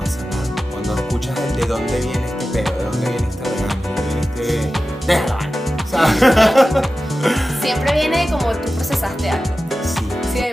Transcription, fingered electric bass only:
\new Staff \with { instrumentName = "Fingered electric bass" } { \clef bass \time 4/4 \key d \lydian \tempo 4 = 115 b,,8 b,,8 cis,8 b,,8 r16 b,16 r16 b,,16 cis,8 fis,,8 | b,,8 r16 b,,16 r16 b,,16 b,8 fis,8 r16 fis,,16 fis,8 d,8~ | d,8 d,8 d,8 d,8 r16 d16 r16 d,16 b,,8 a,,8 | d,8 r16 d,16 r16 d,16 d8 r16 d16 r16 d,16 d16 r16 d,16 b,,16 |
e,8 e,8 fis,8 e,8 r16 e16 r16 e,16 fis,8 b,,8 | }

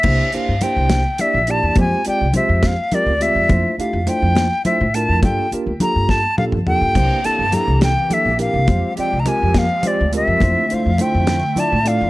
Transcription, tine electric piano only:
\new Staff \with { instrumentName = "Tine electric piano" } { \time 6/8 \key c \mixolydian \tempo 4. = 69 <bes d' e' g' c''>8 <bes d' e' g' c''>8 <bes d' e' g' c''>8 r8 <bes d' e' g' d''>8 <bes d' e' g' d''>8 | <aes c' f' g' c''>8 <aes c' f' g' d''>8 <aes c' f' g' c''>8 r8 <aes c' f' g' bes'>8 <aes c' f' g' d''>8 | <a d' e' f' c''>8 <a d' e' f' g'>8 <a d' e' f' c''>8 r8 <a d' e' f' c''>8 <a d' e' f' bes'>8 | <bes d' f' g' a'>8 <bes d' f' g' bes'>8 <bes d' f' g' a'>8 r8 <bes d' f' g' a'>8 <bes d' f' g' a'>8 |
<bes d' e' g' c''>8 <bes d' e' g' a'>8 <bes d' e' g' a'>8 r8 <bes d' e' g' a'>8 <bes d' e' g' bes'>8 | <aes c' f' g' c''>8 <aes c' f' g' d''>8 <aes c' f' g' bes'>8 r8 <aes c' f' g' c''>8 <aes c' f' g' bes'>8 | <a d' e' f' c''>8 <a d' e' f' c''>8 <a d' e' f' c''>8 r8 <a d' e' f' d''>8 <a d' e' f' d''>8 | }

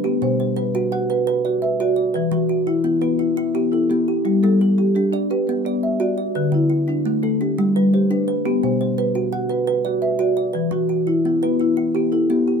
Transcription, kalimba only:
<<
  \new Staff \with { instrumentName = "Kalimba" } { \time 12/8 \key b \phrygian \tempo 4. = 114 <g' b'>4 c''8 b'4 fis''8 b'4 d''8 e''4 d''8 | b'4 fis'8 e'4 b'8 e'4 g'8 a'4 g'8 | e'4 a'8 g'4 d''8 g'4 d''8 e''4 d''8 | b'4 e'8 d'4 a'8 d'4 b'8 c''4 b'8 |
g'4 c''8 b'4 fis''8 b'4 d''8 e''4 d''8 | b'4 fis'8 e'4 b'8 e'4 g'8 a'4 g'8 | }
  \new Staff \with { instrumentName = "Kalimba" } { \time 12/8 \key b \phrygian r8 b,4 r8 fis'4 r8 b'4 r8 fis'4 | r8 e4 r8 b4 r8 e'4 r8 b4 | r8 g4 r8 d'4 r8 b4 r8 fis'4 | r8 d4 r8 a4 r8 g4 r8 d'4 |
r8 b,4 r8 fis'4 r8 b'4 r8 fis'4 | r8 e4 r8 b4 r8 e'4 r8 b4 | }
>>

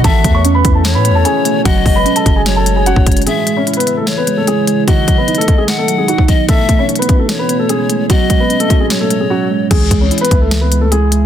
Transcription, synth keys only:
\new Staff \with { instrumentName = "Synth keys" } { \clef bass \time 4/4 \key cis \minor \tempo 4 = 149 e8 a8 cis'8 e'8 e8 a8 cis'8 a8 | fis8 gis8 cis'8 fis'8 fis8 gis8 cis'8 gis8 | e8 gis8 e'8 e''8 e8 gis8 e'8 gis8 | dis8 fis8 dis'8 dis''8 dis8 fis8 dis'8 fis8 |
e8 a8 cis'8 e'8 e8 b8 cis'8 a8 | fis8 gis8 cis'8 fis'8 fis8 gis8 cis'8 gis8 | e8 gis8 e'8 e''8 e8 gis8 e'8 gis8 | }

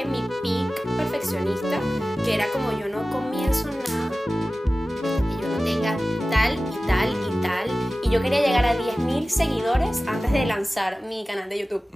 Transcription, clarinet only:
\new Staff \with { instrumentName = "Clarinet" } { \time 9/8 \key a \major \tempo 4. = 106 fis'8 gis'16. gis'32 fis'8 a'8 fis'8 gis'8 fis'32 gis'32 fis'16 gis'8 a'8 | fis'8 fis'8 a'8 gis'8 fis'8 r8 d'4 e'8 | e'16. a'32 gis'8 e'8 a'8 e'8 gis'8 e'8 gis'8 a'8 | e'8 gis'8 a'8 a'8 e'8 fis'8 e'8 fis'8 e'8 |
fis'8 gis'8 fis'8 a'8 fis'8 gis'8 fis'8 gis'8 a'8 | e'8 fis'8 e'8 r16. fis'32 e'8 fis'8 e'4 fis'8 | e'8 r1 | }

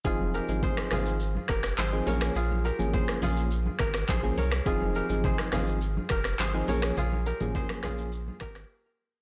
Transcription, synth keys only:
\new Staff \with { instrumentName = "Synth keys" } { \time 4/4 \key f \minor \tempo 4 = 104 <f c' ees' aes'>8. <f c' ees' aes'>8. <f c' ees' aes'>8 r4 r16 <f c' ees' aes'>16 <f bes des' aes'>8 | r8. <f bes des' aes'>8. <f bes des' aes'>8 r4 r16 <f bes des' aes'>16 r8 | <f c' ees' aes'>8. <f c' ees' aes'>8. <f c' ees' aes'>8 r4 r16 <f c' ees' aes'>16 <f bes des' aes'>8 | r8. <f bes des' aes'>8. <f bes des' aes'>8 r2 | }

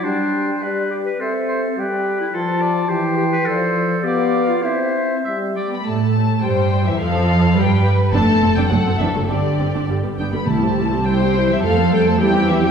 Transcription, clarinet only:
\new Staff \with { instrumentName = "Clarinet" } { \time 2/4 \key c \major \tempo 4 = 104 d'4 r8 g'16 b'16 | a'4 g'8. e'16 | f'4 g'8 g'16 b'16 | a'4 g'8. f'16 |
e'4 r4 | r2 | r2 | r2 |
r2 | r2 | r2 | }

